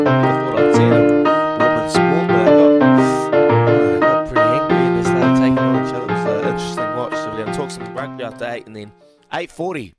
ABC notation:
X:1
M:4/4
L:1/8
Q:1/4=174
K:Eb
V:1 name="Grand piano"
[C,Cc] [E,EG]2 [D,DF] [B,,B,B] [D,DF]2 [E,Ee]- | [E,Ee] [E,Ee]2 [F,FG]2 [F,FG] [D,Dd]2 | [C,Cc] [E,EG]2 [D,DF] [B,,B,B] [D,DF]2 [E,Ee] | z [E,Ee]2 [F,FG]2 [F,FG] [C,Cc]2 |
[C,Cc] [E,EG]2 [F,FA] [D,Dd] [F,FA]2 [E,Ee]- | [E,Ee] [E,Ee]2 [F,FG]2 [F,FG] [C,Cc]2 | [C,Cc] [E,EG]2 [F,FA] [D,Dd] [F,FA]2 [D,Dd] |]